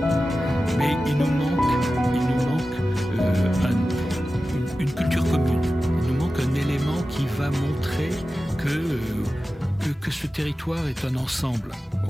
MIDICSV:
0, 0, Header, 1, 4, 480
1, 0, Start_track
1, 0, Key_signature, 4, "major"
1, 0, Tempo, 792602
1, 956, Time_signature, 4, 2, 24, 8
1, 1928, Tempo, 860832
1, 2408, Tempo, 909091
1, 3848, Tempo, 884956
1, 5947, End_track
2, 0, Start_track
2, 0, Title_t, "Grand piano"
2, 0, Program_c, 0, 0
2, 0, Control_c, 0, 64, 127
2, 0, Note_on_c, 0, 45, 43
2, 0, Note_on_c, 0, 59, 36
2, 0, Note_on_c, 0, 61, 36
2, 0, Note_on_c, 0, 71, 34
2, 0, Note_on_c, 0, 76, 52
2, 0, Note_on_c, 0, 78, 56
2, 13, Note_off_c, 0, 76, 0
2, 13, Note_on_c, 0, 76, 57
2, 15, Note_on_c, 0, 52, 39
2, 149, Note_off_c, 0, 61, 0
2, 253, Note_off_c, 0, 59, 0
2, 253, Note_on_c, 0, 59, 36
2, 390, Note_off_c, 0, 52, 0
2, 461, Note_off_c, 0, 76, 0
2, 487, Note_on_c, 0, 81, 59
2, 497, Note_off_c, 0, 71, 0
2, 497, Note_on_c, 0, 71, 36
2, 631, Note_off_c, 0, 59, 0
2, 725, Note_on_c, 0, 61, 39
2, 868, Note_off_c, 0, 71, 0
2, 934, Note_off_c, 0, 81, 0
2, 958, Note_off_c, 0, 61, 0
2, 958, Note_on_c, 0, 35, 44
2, 960, Note_on_c, 0, 83, 63
2, 968, Control_c, 0, 64, 0
2, 971, Note_off_c, 0, 78, 0
2, 974, Note_off_c, 0, 45, 0
2, 1090, Control_c, 0, 64, 127
2, 1180, Note_off_c, 0, 83, 0
2, 1194, Note_on_c, 0, 78, 54
2, 1197, Note_on_c, 0, 59, 35
2, 1440, Note_on_c, 0, 71, 37
2, 1584, Note_off_c, 0, 59, 0
2, 1685, Note_on_c, 0, 66, 36
2, 1830, Note_off_c, 0, 71, 0
2, 1903, Note_off_c, 0, 78, 0
2, 1904, Note_off_c, 0, 35, 0
2, 1929, Note_on_c, 0, 75, 51
2, 1937, Note_on_c, 0, 42, 35
2, 2069, Note_off_c, 0, 66, 0
2, 2170, Note_on_c, 0, 59, 28
2, 2313, Note_off_c, 0, 42, 0
2, 2411, Note_on_c, 0, 71, 31
2, 2557, Note_off_c, 0, 59, 0
2, 2656, Note_on_c, 0, 66, 27
2, 2804, Note_off_c, 0, 71, 0
2, 2878, Note_off_c, 0, 75, 0
2, 2895, Note_on_c, 0, 76, 35
2, 2899, Note_on_c, 0, 40, 27
2, 2900, Note_off_c, 0, 66, 0
2, 2911, Control_c, 0, 64, 0
2, 2937, Note_on_c, 0, 52, 29
2, 2974, Note_on_c, 0, 59, 29
2, 3011, Note_on_c, 0, 66, 28
2, 3024, Control_c, 0, 64, 127
2, 3047, Note_on_c, 0, 68, 28
2, 3084, Note_on_c, 0, 78, 29
2, 5479, Note_off_c, 0, 76, 0
2, 5483, Note_off_c, 0, 40, 0
2, 5521, Note_off_c, 0, 52, 0
2, 5560, Note_off_c, 0, 59, 0
2, 5597, Note_off_c, 0, 66, 0
2, 5635, Note_off_c, 0, 68, 0
2, 5673, Note_off_c, 0, 78, 0
2, 5947, End_track
3, 0, Start_track
3, 0, Title_t, "Viola section"
3, 0, Program_c, 1, 48
3, 0, Note_on_c, 1, 71, 43
3, 23, Note_on_c, 1, 59, 45
3, 122, Note_off_c, 1, 59, 0
3, 126, Note_on_c, 1, 61, 38
3, 243, Note_off_c, 1, 61, 0
3, 247, Note_on_c, 1, 59, 40
3, 365, Note_off_c, 1, 59, 0
3, 367, Note_on_c, 1, 57, 39
3, 483, Note_on_c, 1, 52, 43
3, 485, Note_off_c, 1, 57, 0
3, 602, Note_off_c, 1, 52, 0
3, 605, Note_on_c, 1, 57, 42
3, 720, Note_on_c, 1, 59, 41
3, 721, Note_off_c, 1, 57, 0
3, 837, Note_off_c, 1, 59, 0
3, 838, Note_on_c, 1, 61, 38
3, 955, Note_on_c, 1, 51, 44
3, 956, Note_off_c, 1, 61, 0
3, 1066, Note_off_c, 1, 51, 0
3, 1072, Note_on_c, 1, 54, 38
3, 1193, Note_off_c, 1, 54, 0
3, 1200, Note_on_c, 1, 59, 41
3, 1315, Note_on_c, 1, 54, 37
3, 1318, Note_off_c, 1, 59, 0
3, 1437, Note_off_c, 1, 54, 0
3, 1438, Note_on_c, 1, 51, 40
3, 1559, Note_off_c, 1, 51, 0
3, 1566, Note_on_c, 1, 54, 38
3, 1684, Note_off_c, 1, 54, 0
3, 1691, Note_on_c, 1, 59, 40
3, 1809, Note_off_c, 1, 59, 0
3, 1812, Note_on_c, 1, 54, 36
3, 1931, Note_off_c, 1, 54, 0
3, 1936, Note_on_c, 1, 51, 41
3, 2040, Note_off_c, 1, 51, 0
3, 2060, Note_on_c, 1, 54, 37
3, 2170, Note_off_c, 1, 54, 0
3, 2175, Note_on_c, 1, 59, 38
3, 2290, Note_off_c, 1, 59, 0
3, 2294, Note_on_c, 1, 54, 33
3, 2413, Note_off_c, 1, 54, 0
3, 2415, Note_on_c, 1, 51, 37
3, 2532, Note_off_c, 1, 51, 0
3, 2536, Note_on_c, 1, 54, 32
3, 2658, Note_off_c, 1, 54, 0
3, 2664, Note_on_c, 1, 59, 30
3, 2742, Note_off_c, 1, 71, 0
3, 2784, Note_off_c, 1, 59, 0
3, 2785, Note_on_c, 1, 54, 29
3, 2900, Note_on_c, 1, 56, 32
3, 2902, Note_off_c, 1, 54, 0
3, 2905, Note_on_c, 1, 66, 31
3, 5215, Note_off_c, 1, 56, 0
3, 5217, Note_off_c, 1, 66, 0
3, 5947, End_track
4, 0, Start_track
4, 0, Title_t, "Cello section"
4, 0, Program_c, 2, 48
4, 13, Note_on_c, 2, 40, 47
4, 405, Note_off_c, 2, 40, 0
4, 959, Note_on_c, 2, 47, 47
4, 1357, Note_off_c, 2, 47, 0
4, 1930, Note_on_c, 2, 42, 47
4, 2327, Note_off_c, 2, 42, 0
4, 2899, Note_on_c, 2, 40, 33
4, 5215, Note_off_c, 2, 40, 0
4, 5947, End_track
0, 0, End_of_file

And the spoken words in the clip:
Hein. Mais il nous manque, il nous manque euh, une, culture commune. Il nous manque un élément qui va montrer que, que, ce territoire est un ensemble.